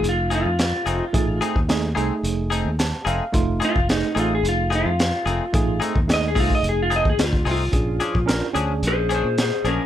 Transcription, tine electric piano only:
0.00 0.53 A3 medium
0.00 0.54 D#4 medium
0.00 0.54 F4 medium
1.13 1.53 A3 medium
1.13 1.53 D#4 medium
1.13 1.53 G#4 medium
1.68 1.89 A3 medium
1.68 1.89 D#4 medium
1.68 1.89 G#4 medium
1.95 2.73 A3 medium
1.95 2.73 D#4 medium
1.95 2.74 G#4 medium
2.79 3.05 A5 medium
3.07 3.32 F5 medium
3.32 3.72 A3 medium
3.32 3.73 D#4 medium
3.32 3.73 F4 medium
3.88 4.08 A3 medium
3.88 4.09 D#4 medium
3.88 4.09 G#4 medium
4.15 4.93 A3 medium
4.15 4.93 D#4 medium
4.15 4.93 G#4 medium
5.53 5.92 A3 medium
5.53 5.93 D#4 medium
5.53 5.93 G#4 medium
6.07 6.28 A3 medium
6.07 6.28 D#4 medium
6.07 6.28 G#4 medium
6.35 7.13 A3 medium
6.35 7.13 D#4 medium
6.35 7.13 G#4 medium
7.72 8.11 C#4 medium
7.72 8.12 D4 medium
7.72 8.12 G#4 medium
8.26 8.47 C#4 medium
8.26 8.47 D4 medium
8.26 8.47 A#4 medium
8.53 9.31 C#4 medium
8.53 9.32 D4 medium
8.53 9.32 G#4 medium

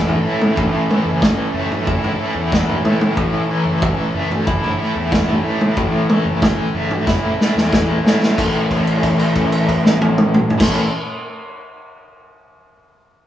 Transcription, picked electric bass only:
0.00 0.17 E2 medium
0.24 0.52 A2 medium
0.57 0.85 A1 medium
1.05 1.33 F#1 medium
1.54 1.68 F#1 medium
1.87 2.15 F#1 medium
2.35 2.77 E2 medium
2.85 3.13 A2 medium
3.17 3.45 A1 medium
3.66 3.94 F#1 medium
4.14 4.28 F#1 medium
4.47 4.75 F#1 medium
4.95 5.38 E2 medium
5.44 5.72 A2 medium
5.77 6.05 A1 medium
6.25 6.54 F#1 medium
6.74 6.88 F#1 medium
7.07 7.35 F#1 medium
7.56 7.98 E2 medium
8.04 8.33 A2 medium
8.38 10.48 A1 medium
10.59 10.87 A1 medium

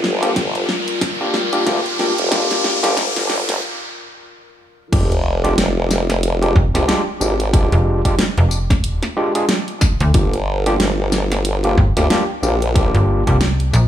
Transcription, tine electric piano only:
0.22 0.31 A#3 medium
0.22 0.31 D4 medium
0.22 0.31 F4 medium
0.22 0.31 G4 loud
1.21 1.35 A#3 medium
1.21 1.35 D4 medium
1.21 1.35 F4 medium
1.21 1.35 G4 medium
1.53 1.62 A#3 medium
1.53 1.62 D4 medium
1.53 1.62 F4 medium
1.53 1.62 G4 medium
1.67 1.79 A#3 medium
1.67 1.79 D4 medium
1.67 1.79 F4 medium
1.67 1.79 G4 loud
2.00 2.12 A#3 medium
2.00 2.12 D4 medium
2.00 2.12 F4 medium
2.00 2.12 G4 medium
2.32 2.79 A#3 medium
2.32 2.79 D4 medium
2.32 2.79 F4 medium
2.32 2.79 G4 loud
2.83 2.92 A#3 medium
2.83 2.92 D4 medium
2.83 2.92 F4 medium
2.83 2.92 G4 loud
4.92 5.13 G#3 medium
4.92 5.13 D4 medium
4.92 5.13 F4 medium
4.92 5.13 G4 medium
5.44 5.53 G#3 medium
5.44 5.53 D4 medium
5.44 5.53 F4 medium
5.44 5.53 G4 loud
6.42 6.57 G#3 medium
6.42 6.57 D4 medium
6.42 6.57 F4 medium
6.42 6.57 G4 medium
6.74 6.84 G#3 medium
6.74 6.84 D4 medium
6.74 6.84 F4 medium
6.74 6.84 G4 medium
6.88 7.01 G#3 medium
6.88 7.01 D4 medium
6.88 7.01 F4 medium
6.88 7.01 G4 loud
7.20 7.33 G#3 medium
7.20 7.33 D4 medium
7.20 7.33 F4 medium
7.20 7.33 G4 medium
7.53 8.01 G#3 medium
7.53 8.01 D4 medium
7.53 8.01 F4 medium
7.53 8.01 G4 medium
8.05 8.14 G#3 medium
8.05 8.14 D4 medium
8.05 8.14 F4 medium
8.05 8.14 G4 medium
9.17 9.31 G#3 medium
9.17 9.31 D4 medium
9.17 9.31 F4 medium
9.17 9.31 G4 medium
9.35 9.44 G#3 medium
9.35 9.44 D4 medium
9.35 9.44 F4 medium
9.35 9.44 G#4 medium
10.14 10.34 A#3 medium
10.14 10.34 D4 medium
10.14 10.34 F4 medium
10.14 10.34 G4 medium
10.66 10.75 A#3 medium
10.66 10.75 D4 medium
10.66 10.75 F4 medium
10.66 10.75 G4 loud
11.64 11.79 A#3 medium
11.64 11.79 D4 medium
11.64 11.79 F4 medium
11.64 11.79 G4 medium
11.97 12.06 A#3 medium
11.97 12.06 D4 medium
11.97 12.06 F4 medium
11.97 12.06 G4 medium
12.10 12.23 A#3 medium
12.10 12.23 D4 medium
12.10 12.23 F4 medium
12.10 12.23 G4 loud
12.43 12.55 A#3 medium
12.43 12.55 D4 medium
12.43 12.55 F4 medium
12.43 12.55 G4 medium
12.75 13.22 A#3 medium
12.75 13.22 D4 medium
12.75 13.22 F4 medium
12.75 13.22 G4 loud
13.27 13.36 A#3 medium
13.27 13.36 D4 medium
13.27 13.36 F4 medium
13.27 13.36 G4 loud

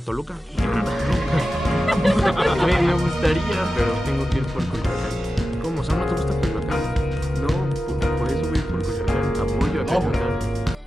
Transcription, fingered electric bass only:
0.59 0.92 A#1 medium
1.00 1.10 C#2 medium
1.27 1.37 C#2 medium
1.53 1.63 D#2 medium
1.65 1.87 F2 medium
1.93 2.14 A#1 medium
2.19 2.30 A#2 medium
2.45 2.57 C#2 medium
2.59 2.69 B1 medium
2.72 3.05 C#2 loud
3.13 3.23 D#2 medium
3.25 3.51 D#2 medium
3.51 3.73 F2 medium
3.79 4.00 G#2 medium
4.05 4.26 C#2 medium
4.32 4.43 C#3 loud
4.58 4.69 F2 loud
4.72 4.82 G#1 medium
4.85 5.06 A#1 loud
5.11 5.32 A#1 medium
5.37 5.59 A#2 medium
5.78 5.88 A#1 medium
5.90 6.12 A#1 medium
6.17 6.38 C#2 medium
6.58 6.67 D#2 medium
6.70 6.81 C#2 medium
6.84 6.94 B1 medium
6.96 7.18 C#2 loud
7.22 7.44 C#2 medium
7.49 7.70 C#3 medium
7.90 8.00 C#2 medium
8.02 8.24 C#2 medium
8.29 8.50 D#2 medium
8.69 8.79 F2 loud
8.81 8.93 F#1 medium
8.95 9.06 F1 medium
9.08 9.29 F#1 loud
9.35 9.63 F#1 medium
9.61 9.82 F#2 medium
10.02 10.12 F#1 loud
10.14 10.35 F#1 medium
10.41 10.62 G#1 loud

